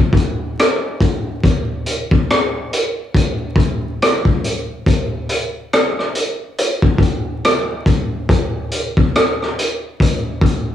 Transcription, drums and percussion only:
0.13 kick
0.17 closed hi-hat
0.59 cross-stick, closed hi-hat
1.01 kick, closed hi-hat
1.44 kick, closed hi-hat
1.86 closed hi-hat
2.11 kick
2.30 cross-stick, closed hi-hat
2.73 closed hi-hat
3.14 kick, closed hi-hat
3.56 kick, closed hi-hat
4.02 cross-stick, closed hi-hat
4.25 kick
4.44 closed hi-hat
4.86 kick, closed hi-hat
5.29 closed hi-hat
5.73 cross-stick, closed hi-hat
5.99 cross-stick
6.15 closed hi-hat
6.58 closed hi-hat
6.82 kick
6.98 kick
7.02 closed hi-hat
7.45 cross-stick, closed hi-hat
7.86 kick, closed hi-hat
8.29 kick, closed hi-hat
8.71 closed hi-hat
8.97 kick
9.15 cross-stick, closed hi-hat
9.42 cross-stick
9.59 closed hi-hat
10.00 kick, closed hi-hat
10.41 kick
10.46 closed hi-hat

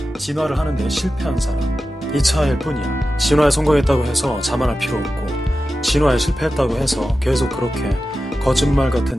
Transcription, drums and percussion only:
0.15 cross-stick
0.38 closed hi-hat
0.57 kick
0.79 closed hi-hat
0.97 cross-stick
1.20 closed hi-hat
1.38 kick
1.61 closed hi-hat
1.79 cross-stick
2.01 closed hi-hat
2.20 kick
2.43 closed hi-hat
2.61 cross-stick
2.83 closed hi-hat
3.02 kick
3.24 closed hi-hat
3.42 cross-stick
3.65 closed hi-hat
3.83 kick
4.05 closed hi-hat
4.24 cross-stick
4.46 closed hi-hat
4.65 kick
4.87 closed hi-hat
5.05 cross-stick
5.28 closed hi-hat
5.47 kick
5.69 closed hi-hat
5.88 cross-stick
6.10 closed hi-hat
6.28 kick
6.51 closed hi-hat
6.70 snare
6.81 snare
6.92 snare
7.01 snare
7.10 kick
7.33 closed hi-hat
7.51 cross-stick
7.73 closed hi-hat
7.91 kick
8.14 closed hi-hat
8.32 cross-stick
8.55 open hi-hat
8.73 kick, hi-hat pedal
8.96 closed hi-hat

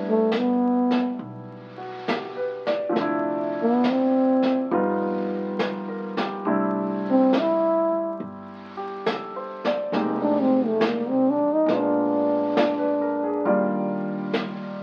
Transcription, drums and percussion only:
0.32 snare, hi-hat pedal
0.91 snare
1.20 brush sweep
2.08 snare, hi-hat pedal
2.67 snare
2.96 brush sweep, snare
3.84 snare, hi-hat pedal
4.42 snare
4.72 brush sweep
5.59 snare, hi-hat pedal
6.17 snare
6.46 brush sweep
7.33 snare, hi-hat pedal
8.19 brush sweep
9.06 snare, hi-hat pedal
9.65 snare
9.93 brush sweep, snare
10.81 snare, hi-hat pedal
11.68 brush sweep, snare
12.57 snare, hi-hat pedal
13.45 brush sweep
14.34 snare, hi-hat pedal

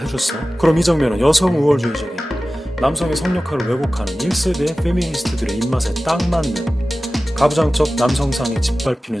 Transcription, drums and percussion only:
0.18 cross-stick
0.29 percussion blips
0.65 cross-stick
1.00 cross-stick
1.47 cross-stick
1.83 percussion blips
1.95 cross-stick
2.18 percussion blips
2.31 cross-stick, percussion blips
2.78 cross-stick
3.01 percussion blips
3.13 percussion blips
3.25 cross-stick, percussion blips
3.60 cross-stick, percussion blips
3.84 kick
3.96 shaker
4.07 open hi-hat
4.20 shaker
4.31 kick, snare
4.43 shaker
4.54 open hi-hat
4.67 shaker
4.78 kick
5.02 open hi-hat
5.14 shaker
5.25 kick, snare
5.38 shaker
5.49 open hi-hat
5.61 shaker
5.73 kick
5.85 shaker
5.96 open hi-hat
6.09 shaker
6.20 kick, snare
6.32 shaker
6.43 open hi-hat
6.56 shaker
6.67 kick
6.91 open hi-hat
7.03 shaker
7.14 kick, snare
7.27 shaker
7.38 open hi-hat
7.50 shaker
7.62 kick
7.74 shaker
7.85 open hi-hat
7.98 shaker
8.09 kick, snare
8.21 shaker
8.32 open hi-hat
8.45 shaker
8.56 kick
8.80 open hi-hat

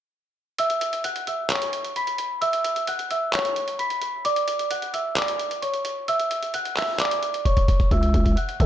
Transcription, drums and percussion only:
0.59 closed hi-hat
0.70 closed hi-hat
0.81 closed hi-hat
0.93 closed hi-hat
1.04 closed hi-hat
1.16 closed hi-hat
1.27 closed hi-hat
1.50 clap, closed hi-hat
1.62 closed hi-hat
1.73 closed hi-hat
1.85 closed hi-hat
1.96 closed hi-hat
2.07 closed hi-hat
2.18 closed hi-hat
2.42 closed hi-hat
2.53 closed hi-hat
2.64 closed hi-hat
2.76 closed hi-hat
2.87 closed hi-hat
2.99 closed hi-hat
3.11 closed hi-hat
3.33 clap, closed hi-hat
3.45 closed hi-hat
3.56 closed hi-hat
3.68 closed hi-hat
3.79 closed hi-hat
3.90 closed hi-hat
4.02 closed hi-hat
4.25 closed hi-hat
4.36 closed hi-hat
4.48 closed hi-hat
4.59 closed hi-hat
4.71 closed hi-hat
4.82 closed hi-hat
4.94 closed hi-hat
5.16 clap, closed hi-hat
5.28 closed hi-hat
5.39 closed hi-hat
5.51 closed hi-hat
5.62 closed hi-hat
5.74 closed hi-hat
5.85 closed hi-hat
6.08 closed hi-hat
6.20 closed hi-hat
6.31 closed hi-hat
6.43 closed hi-hat
6.54 closed hi-hat
6.65 closed hi-hat
6.77 clap, open hi-hat
7.00 clap, closed hi-hat
7.11 closed hi-hat
7.23 closed hi-hat
7.34 closed hi-hat
7.45 kick, closed hi-hat
7.57 kick, closed hi-hat
7.68 kick, closed hi-hat
7.80 kick, closed hi-hat
7.91 kick, closed hi-hat
8.03 closed hi-hat
8.14 kick, closed hi-hat
8.26 kick, closed hi-hat
8.37 closed hi-hat
8.49 closed hi-hat
8.60 kick, closed hi-hat

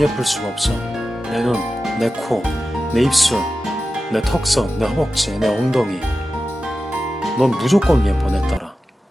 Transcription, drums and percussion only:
0.05 snare, ride
0.21 tambourine
0.36 ride, tambourine
0.65 kick, ride, tambourine
0.81 tambourine
0.95 tambourine
1.24 ride, tambourine
1.40 tambourine
1.54 tambourine
1.85 snare, ride
2.00 tambourine
2.15 ride
2.44 kick, ride, tambourine
2.60 tambourine
2.75 tambourine
2.90 tambourine
3.04 ride, tambourine
3.20 tambourine
3.35 tambourine
3.64 snare, ride
3.79 tambourine
3.94 ride, tambourine
4.23 kick, ride, tambourine
4.68 tambourine
4.83 ride, tambourine
5.14 tambourine
5.28 tambourine
5.43 snare, ride, tambourine
5.57 tambourine
5.74 ride
5.87 tambourine
6.02 kick, ride, tambourine
6.18 tambourine
6.33 tambourine
6.48 tambourine
6.63 ride, tambourine
6.77 tambourine
6.92 tambourine
7.24 snare, ride
7.38 tambourine
7.53 ride, tambourine
7.83 kick, ride, tambourine
7.99 tambourine
8.14 tambourine
8.29 tambourine
8.44 ride, tambourine

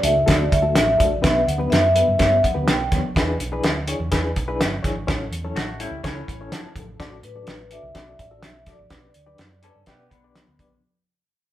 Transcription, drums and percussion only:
0.03 closed hi-hat, muted conga
0.15 low conga
0.28 kick, snare, closed hi-hat
0.52 kick, closed hi-hat
0.75 snare, closed hi-hat, muted conga, high conga
1.00 kick, closed hi-hat, high conga, low conga
1.23 kick, snare, closed hi-hat, low conga
1.49 closed hi-hat, muted conga
1.61 high conga
1.72 snare, closed hi-hat, muted conga
1.96 closed hi-hat
2.07 low conga
2.19 kick, snare, closed hi-hat, muted conga
2.43 kick, closed hi-hat, high conga
2.68 snare, closed hi-hat, muted conga, high conga
2.92 kick, snare, closed hi-hat, muted conga, high conga, low conga
3.15 kick, snare, closed hi-hat, muted conga, low conga
3.40 closed hi-hat
3.53 high conga
3.64 snare, closed hi-hat, muted conga
3.88 closed hi-hat, muted conga
3.99 low conga
4.12 kick, snare, closed hi-hat
4.36 kick, closed hi-hat
4.60 snare, closed hi-hat, high conga
4.84 kick, snare, closed hi-hat, muted conga, high conga, low conga
5.07 kick, snare, closed hi-hat, low conga
5.32 closed hi-hat, muted conga
5.44 high conga
5.56 snare, closed hi-hat
5.80 closed hi-hat, muted conga
5.92 low conga
6.04 kick, snare, closed hi-hat
6.28 kick, closed hi-hat, muted conga
6.52 snare, closed hi-hat, high conga
6.76 kick, closed hi-hat, muted conga, high conga, low conga
7.00 kick, snare, closed hi-hat, muted conga, low conga
7.23 closed hi-hat, muted conga
7.36 high conga
7.47 snare, closed hi-hat
7.71 closed hi-hat, muted conga
7.82 low conga
7.95 kick, snare, closed hi-hat
8.19 kick, closed hi-hat, muted conga
8.43 snare, closed hi-hat, muted conga, high conga
8.66 kick, snare, closed hi-hat, muted conga, high conga, low conga
8.89 kick, snare, closed hi-hat, muted conga, low conga
9.14 closed hi-hat
9.27 high conga
9.38 snare, closed hi-hat, muted conga
9.63 closed hi-hat, muted conga
9.75 low conga
9.86 kick, snare, closed hi-hat
10.11 kick, closed hi-hat
10.35 snare, closed hi-hat, muted conga, high conga
10.59 kick, closed hi-hat, muted conga, high conga, low conga

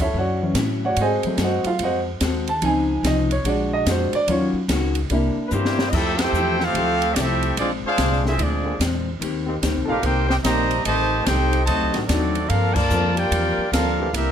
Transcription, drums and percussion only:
0.55 snare, hi-hat pedal, ride
0.96 ride
1.23 ride
1.38 snare, hi-hat pedal, ride
1.64 ride
1.79 ride
2.21 snare, hi-hat pedal, ride
2.47 ride
2.62 ride
3.04 snare, hi-hat pedal, ride
3.31 ride
3.45 ride
3.86 snare, hi-hat pedal, ride
4.13 ride
4.28 ride
4.69 snare, hi-hat pedal, ride
4.95 ride
5.10 ride
5.51 hi-hat pedal
5.65 snare
5.79 snare
5.93 kick, crash
6.19 snare, ride
6.34 hi-hat pedal
6.60 snare
6.75 ride
7.02 ride
7.16 snare, hi-hat pedal, ride
7.43 ride
7.57 ride
7.98 snare, hi-hat pedal, ride
8.12 snare
8.26 snare
8.39 ride
8.81 snare, hi-hat pedal, ride
9.22 ride
9.63 snare, hi-hat pedal, ride
10.03 ride
10.30 snare
10.45 snare, hi-hat pedal, ride
10.71 ride
10.85 ride
11.26 snare, hi-hat pedal, ride
11.53 ride
11.67 ride
11.94 snare, ride
12.09 snare, hi-hat pedal, ride
12.35 ride
12.50 ride
12.76 kick, crash
12.90 hi-hat pedal
13.17 ride
13.32 ride
13.73 snare, hi-hat pedal, ride
14.14 ride

